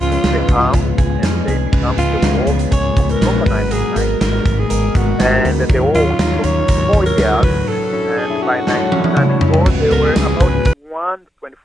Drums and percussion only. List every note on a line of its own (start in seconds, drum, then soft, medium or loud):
0.12 closed hi-hat medium
0.24 snare loud
0.24 closed hi-hat medium
0.49 kick medium
0.49 closed hi-hat medium
0.73 kick medium
0.73 closed hi-hat medium
0.98 kick medium
0.98 closed hi-hat medium
1.23 snare loud
1.23 closed hi-hat medium
1.48 closed hi-hat medium
1.73 kick loud
1.73 crash medium
1.98 closed hi-hat medium
2.22 snare loud
2.22 closed hi-hat medium
2.47 closed hi-hat medium
2.59 closed hi-hat medium
2.72 kick medium
2.72 closed hi-hat medium
2.97 kick medium
2.97 closed hi-hat medium
3.09 closed hi-hat soft
3.22 snare loud
3.22 closed hi-hat medium
3.46 kick loud
3.46 open hi-hat medium
3.71 closed hi-hat medium
3.96 closed hi-hat medium
4.21 snare loud
4.21 closed hi-hat medium
4.46 kick loud
4.46 closed hi-hat medium
4.70 closed hi-hat medium
4.95 kick medium
4.95 closed hi-hat medium
5.20 snare loud
5.20 closed hi-hat medium
5.45 open hi-hat medium
5.69 kick loud
5.69 closed hi-hat medium
5.95 closed hi-hat medium
6.19 snare loud
6.19 closed hi-hat medium
6.19 tambourine medium
6.44 closed hi-hat medium
6.68 kick medium
6.68 closed hi-hat medium
6.93 kick medium
6.93 closed hi-hat medium
7.06 closed hi-hat medium
7.18 snare loud
7.18 closed hi-hat medium
7.18 tambourine medium
7.43 kick loud
7.43 open hi-hat medium
8.67 snare medium
8.92 high tom medium
9.04 high tom medium
9.17 mid tom medium
9.41 floor tom loud
9.54 floor tom medium
9.66 kick loud
9.66 crash loud
9.91 closed hi-hat medium
10.16 snare loud
10.16 closed hi-hat medium
10.16 tambourine medium
10.40 kick loud
10.40 closed hi-hat medium
10.65 kick medium
10.65 closed hi-hat medium